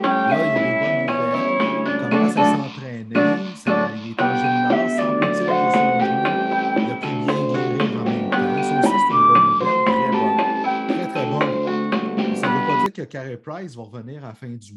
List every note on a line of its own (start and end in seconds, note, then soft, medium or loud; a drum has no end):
0.00 0.75 A2 medium
0.00 0.28 E3 medium
0.00 0.29 G3 medium
0.00 0.54 C#4 medium
0.00 high bongo medium
0.04 0.29 C#4 medium
0.04 0.28 E4 medium
0.04 0.33 G5 medium
0.04 high conga soft
0.04 long guiro medium
0.29 0.55 G3 soft
0.29 0.55 C#4 soft
0.29 0.54 E4 soft
0.29 1.09 E5 loud
0.29 high conga soft
0.29 claves medium
0.56 1.07 E3 medium
0.56 1.07 G3 medium
0.56 1.07 C#4 medium
0.56 1.06 E4 medium
0.56 1.08 E4 medium
0.56 high bongo medium
0.56 high conga medium
0.56 short guiro medium
0.82 1.56 E2 loud
0.82 high conga soft
0.82 short guiro medium
1.08 1.33 C#4 medium
1.08 1.89 C#5 medium
1.08 muted nylon-string guitar stroke medium
1.08 high bongo medium
1.08 high conga soft
1.08 long guiro medium
1.08 claves medium
1.33 1.59 G3 soft
1.33 1.59 C#4 soft
1.33 1.58 E4 soft
1.33 1.84 E4 medium
1.33 high conga soft
1.59 2.08 D2 medium
1.59 1.84 E3 medium
1.59 1.85 G3 medium
1.59 1.85 C#4 medium
1.59 1.85 E4 medium
1.59 high bongo medium
1.59 low bongo medium
1.59 high conga medium
1.59 short guiro medium
1.86 2.12 G3 soft
1.86 2.11 C#4 soft
1.86 2.10 D4 medium
1.86 2.11 E4 soft
1.86 2.13 D5 medium
1.86 high conga medium
1.86 short guiro medium
2.11 2.31 D2 medium
2.11 2.29 F#3 medium
2.11 2.28 A3 medium
2.11 2.28 D4 medium
2.11 2.28 F#4 medium
2.11 2.28 A4 medium
2.11 2.29 D5 medium
2.11 low bongo medium
2.11 high conga medium
2.11 long guiro medium
2.11 claves medium
2.37 2.57 D2 medium
2.37 2.54 F#3 medium
2.37 2.54 A3 medium
2.37 2.54 D4 medium
2.37 2.54 F#4 medium
2.37 2.54 A4 medium
2.37 2.55 D5 medium
2.37 low bongo medium
2.37 high conga medium
2.37 long guiro medium
2.37 claves medium
3.14 3.34 D2 medium
3.14 3.31 F#3 medium
3.14 3.31 A3 medium
3.14 3.31 D4 medium
3.14 3.32 D4 medium
3.14 3.32 F#4 medium
3.14 3.32 A4 medium
3.14 3.32 D5 medium
3.14 low bongo medium
3.14 high conga medium
3.14 long guiro medium
3.14 claves medium
3.67 3.86 D2 medium
3.67 3.84 F#3 medium
3.67 3.84 A3 medium
3.67 3.83 D4 medium
3.67 3.84 D4 medium
3.67 3.84 F#4 medium
3.67 3.84 A4 medium
3.67 3.85 D5 medium
3.67 low bongo medium
3.67 high conga medium
3.67 long guiro medium
3.67 claves medium
4.17 5.20 B2 medium
4.17 5.20 D3 medium
4.17 5.21 G3 medium
4.17 4.69 B3 medium
4.17 5.22 B3 medium
4.17 5.22 G4 medium
4.17 4.74 G5 loud
4.17 high bongo medium
4.17 high conga soft
4.17 long guiro medium
4.44 high conga soft
4.44 claves medium
4.70 4.96 G4 medium
4.70 5.00 E5 medium
4.70 high bongo medium
4.70 high conga medium
4.70 short guiro medium
4.96 5.70 D2 loud
4.96 5.52 D5 medium
4.96 high conga soft
4.96 short guiro medium
5.21 muted nylon-string guitar stroke medium
5.21 high bongo medium
5.21 high conga soft
5.21 low conga medium
5.21 long guiro medium
5.21 claves medium
5.47 5.73 A3 medium
5.47 5.73 C4 medium
5.47 5.72 F#4 medium
5.47 5.98 C5 medium
5.47 6.03 F#5 loud
5.47 high conga soft
5.47 low conga medium
5.73 6.96 A1 medium
5.73 5.98 D3 soft
5.73 5.99 A3 soft
5.73 5.99 C4 soft
5.73 5.98 F#4 medium
5.73 high bongo medium
5.73 low bongo medium
5.73 high conga medium
5.73 short guiro medium
5.99 6.25 A3 medium
5.99 6.25 C4 medium
5.99 6.24 F#4 medium
5.99 6.50 G4 medium
5.99 7.04 G5 loud
5.99 high conga medium
5.99 short guiro medium
6.24 7.27 E3 medium
6.24 7.28 G3 medium
6.24 7.28 C4 medium
6.24 7.29 E4 medium
6.24 high bongo medium
6.24 high conga soft
6.24 long guiro medium
6.24 claves medium
6.50 7.01 E4 medium
6.50 high bongo soft
6.50 high conga soft
6.76 high bongo medium
6.76 high conga medium
6.76 short guiro medium
7.02 7.76 D2 loud
7.02 7.28 A4 medium
7.02 high bongo soft
7.02 high conga soft
7.02 short guiro medium
7.02 claves medium
7.28 7.54 C5 medium
7.28 muted nylon-string guitar stroke medium
7.28 high bongo medium
7.28 high conga soft
7.28 long guiro medium
7.54 7.79 A3 medium
7.54 7.79 C4 medium
7.54 7.79 F#4 medium
7.54 8.04 F#4 medium
7.54 high conga soft
7.79 9.03 G1 medium
7.79 8.05 D3 medium
7.79 8.05 A3 soft
7.79 8.05 C4 medium
7.79 8.04 F#4 medium
7.79 high bongo medium
7.79 low bongo medium
7.79 high conga medium
7.79 short guiro medium
7.79 claves medium
8.05 8.31 A3 medium
8.05 8.31 C4 medium
8.05 8.30 F#4 medium
8.05 8.31 G4 medium
8.05 high bongo soft
8.05 high conga medium
8.05 short guiro medium
8.31 9.33 B2 medium
8.31 9.34 D3 medium
8.31 9.34 G3 medium
8.31 8.82 B3 medium
8.31 9.35 B3 medium
8.31 9.35 G4 medium
8.31 8.87 G5 medium
8.31 high bongo medium
8.31 high conga soft
8.31 long guiro medium
8.58 high conga soft
8.58 claves medium
8.83 9.09 G4 medium
8.83 9.10 B5 loud
8.83 high bongo medium
8.83 high conga medium
8.83 short guiro medium
9.09 9.56 D2 loud
9.09 9.58 D6 loud
9.09 high conga soft
9.09 short guiro medium
9.35 muted nylon-string guitar stroke medium
9.35 high bongo medium
9.35 high conga soft
9.35 low conga medium
9.35 long guiro medium
9.35 claves medium
9.60 9.85 A3 medium
9.60 9.85 C4 medium
9.60 9.85 F#4 medium
9.60 10.11 C5 medium
9.60 9.91 C6 medium
9.60 high conga soft
9.60 low conga medium
9.86 11.09 A1 medium
9.86 10.11 D3 soft
9.86 10.11 A3 soft
9.86 10.11 C4 medium
9.86 10.10 F#4 medium
9.86 10.06 B5 medium
9.86 high bongo medium
9.86 low bongo medium
9.86 high conga medium
9.86 short guiro medium
10.06 10.15 B5 medium
10.12 10.37 A3 medium
10.12 10.37 C4 medium
10.12 10.37 F#4 medium
10.12 10.62 G4 medium
10.12 10.64 A5 loud
10.12 high conga medium
10.12 short guiro medium
10.36 11.39 E3 medium
10.36 11.40 G3 medium
10.36 11.40 C4 medium
10.36 11.41 E4 medium
10.36 high bongo medium
10.36 high conga soft
10.36 long guiro medium
10.36 claves medium
10.63 11.14 E4 medium
10.63 11.38 G5 medium
10.63 high bongo soft
10.63 high conga soft
10.89 high bongo medium
10.89 high conga medium
10.89 short guiro medium
11.15 11.88 D2 loud
11.15 11.40 A4 medium
11.15 high bongo soft
11.15 high conga soft
11.15 short guiro medium
11.15 claves medium
11.40 11.66 C5 medium
11.40 muted nylon-string guitar stroke medium
11.40 high bongo medium
11.40 high conga soft
11.40 long guiro medium
11.66 11.91 A3 medium
11.66 11.92 C4 medium
11.66 11.91 F#4 medium
11.66 12.17 F#4 medium
11.66 high conga soft
11.91 12.86 G1 medium
11.91 12.17 D3 medium
11.91 12.17 A3 soft
11.91 12.17 C4 medium
11.91 12.16 F#4 medium
11.91 high bongo medium
11.91 low bongo medium
11.91 high conga medium
11.91 short guiro medium
11.91 claves medium
12.17 12.43 A3 medium
12.17 12.43 C4 medium
12.17 12.42 F#4 medium
12.17 12.43 G4 medium
12.17 high bongo soft
12.17 high conga medium
12.17 short guiro medium
12.42 12.86 B2 medium
12.42 12.86 D3 medium
12.42 12.86 G3 medium
12.42 12.86 B3 medium
12.42 12.86 G4 medium
12.42 12.86 B5 medium
12.42 high bongo medium
12.42 long guiro medium
12.69 high conga soft
12.69 claves medium